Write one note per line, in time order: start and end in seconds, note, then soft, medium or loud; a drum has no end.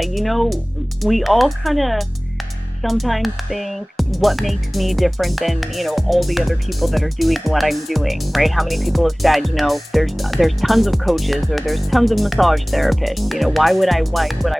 0.02 3.49 F1 medium
0.02 closed hi-hat medium
0.17 closed hi-hat soft
0.52 closed hi-hat medium
0.91 closed hi-hat soft
1.01 closed hi-hat medium
1.26 finger snap medium
1.41 finger snap medium
1.41 closed hi-hat soft
1.51 closed hi-hat medium
1.66 closed hi-hat soft
2.01 closed hi-hat medium
2.15 closed hi-hat soft
2.40 finger snap medium
2.40 closed hi-hat soft
2.50 closed hi-hat medium
2.90 closed hi-hat soft
3.00 closed hi-hat medium
3.25 finger snap medium
3.39 finger snap medium
3.39 closed hi-hat soft
3.99 4.32 G1 loud
3.99 kick loud
3.99 closed hi-hat medium
3.99 mid tom medium
3.99 cabasa soft
4.14 closed hi-hat soft
4.24 open hi-hat loud
4.24 cabasa medium
4.38 4.69 G1 medium
4.38 finger snap medium
4.38 mid tom medium
4.38 cabasa medium
4.49 kick loud
4.49 closed hi-hat medium
4.49 cabasa soft
4.63 closed hi-hat soft
4.73 5.07 G1 loud
4.73 open hi-hat medium
4.73 cabasa medium
4.89 cabasa medium
4.98 kick loud
4.98 closed hi-hat medium
4.98 cabasa soft
5.13 closed hi-hat soft
5.23 5.34 G1 medium
5.23 open hi-hat loud
5.23 cabasa medium
5.38 finger snap loud
5.38 cabasa medium
5.48 kick loud
5.48 closed hi-hat medium
5.48 mid tom medium
5.48 cabasa soft
5.62 5.70 G1 medium
5.62 finger snap loud
5.62 closed hi-hat soft
5.73 open hi-hat medium
5.73 cabasa medium
5.88 cabasa medium
5.98 6.31 G1 loud
5.98 kick loud
5.98 closed hi-hat medium
5.98 mid tom medium
5.98 cabasa soft
6.12 closed hi-hat soft
6.22 open hi-hat medium
6.22 cabasa loud
6.37 6.68 G1 medium
6.37 finger snap medium
6.37 mid tom medium
6.37 cabasa medium
6.47 kick loud
6.47 closed hi-hat medium
6.47 cabasa soft
6.62 closed hi-hat soft
6.72 7.05 G1 loud
6.72 open hi-hat medium
6.72 cabasa loud
6.87 cabasa medium
6.97 kick loud
6.97 closed hi-hat medium
6.97 cabasa soft
7.11 closed hi-hat soft
7.21 7.32 G1 medium
7.21 open hi-hat medium
7.21 cabasa loud
7.36 finger snap medium
7.36 cabasa medium
7.46 kick loud
7.46 closed hi-hat medium
7.46 cabasa soft
7.60 7.68 G1 medium
7.60 finger snap loud
7.60 closed hi-hat soft
7.71 open hi-hat medium
7.71 cabasa loud
7.86 cabasa medium
7.96 8.29 G1 loud
7.96 kick loud
7.96 closed hi-hat medium
7.96 mid tom medium
7.96 cabasa soft
8.10 closed hi-hat soft
8.20 open hi-hat medium
8.20 cabasa loud
8.35 8.66 G1 medium
8.35 finger snap medium
8.35 mid tom medium
8.35 cabasa medium
8.45 kick loud
8.45 closed hi-hat medium
8.45 cabasa soft
8.60 closed hi-hat soft
8.70 9.03 G1 loud
8.70 open hi-hat medium
8.70 cabasa loud
8.85 cabasa medium
8.95 kick loud
8.95 closed hi-hat medium
8.95 cabasa soft
9.10 closed hi-hat soft
9.19 9.30 G1 medium
9.19 open hi-hat medium
9.19 cabasa loud
9.34 finger snap medium
9.34 cabasa medium
9.45 kick loud
9.45 closed hi-hat medium
9.45 mid tom medium
9.45 cabasa soft
9.58 9.66 G1 medium
9.58 finger snap medium
9.58 closed hi-hat soft
9.69 open hi-hat medium
9.69 cabasa loud
9.84 cabasa medium
9.94 10.27 G1 loud
9.94 kick loud
9.94 closed hi-hat medium
9.94 mid tom medium
9.94 cabasa soft
10.09 closed hi-hat soft
10.19 open hi-hat medium
10.19 cabasa loud
10.33 10.64 G1 medium
10.33 finger snap medium
10.33 mid tom medium
10.33 cabasa medium
10.44 kick loud
10.44 closed hi-hat medium
10.44 cabasa soft
10.58 closed hi-hat soft
10.68 11.02 G1 loud
10.68 open hi-hat medium
10.68 cabasa loud
10.83 closed hi-hat soft
10.83 cabasa medium
10.93 kick loud
10.93 closed hi-hat medium
10.93 cabasa soft
11.08 closed hi-hat soft
11.18 11.51 G1 loud
11.18 open hi-hat medium
11.18 cabasa loud
11.33 finger snap medium
11.33 cabasa medium
11.43 kick loud
11.43 closed hi-hat medium
11.43 cabasa soft
11.57 11.88 G1 medium
11.57 finger snap medium
11.57 closed hi-hat soft
11.68 open hi-hat medium
11.68 cabasa loud
11.83 cabasa medium
11.92 12.26 G#1 loud
11.92 kick loud
11.92 closed hi-hat medium
11.92 mid tom medium
11.92 cabasa soft
12.07 closed hi-hat soft
12.18 open hi-hat medium
12.18 cabasa medium
12.32 12.63 G#1 medium
12.32 finger snap medium
12.32 mid tom loud
12.32 cabasa medium
12.42 kick loud
12.42 closed hi-hat medium
12.42 cabasa soft
12.57 closed hi-hat soft
12.67 13.00 G#1 loud
12.67 open hi-hat medium
12.67 cabasa medium
12.82 cabasa medium
12.92 kick loud
12.92 closed hi-hat medium
12.92 cabasa soft
13.07 closed hi-hat soft
13.16 13.27 G#1 medium
13.16 open hi-hat medium
13.16 cabasa medium
13.31 finger snap medium
13.31 cabasa medium
13.41 kick loud
13.41 closed hi-hat medium
13.41 mid tom loud
13.41 cabasa soft
13.56 13.63 G#1 medium
13.56 finger snap medium
13.56 closed hi-hat soft
13.67 open hi-hat medium
13.67 cabasa medium
13.81 cabasa medium
13.91 14.24 G#1 loud
13.91 kick loud
13.91 closed hi-hat medium
13.91 mid tom medium
13.91 cabasa soft
14.06 closed hi-hat soft
14.16 open hi-hat medium
14.16 cabasa medium
14.30 14.54 G#1 medium
14.30 finger snap medium
14.30 mid tom loud
14.30 cabasa soft
14.41 kick loud
14.41 closed hi-hat medium
14.41 cabasa soft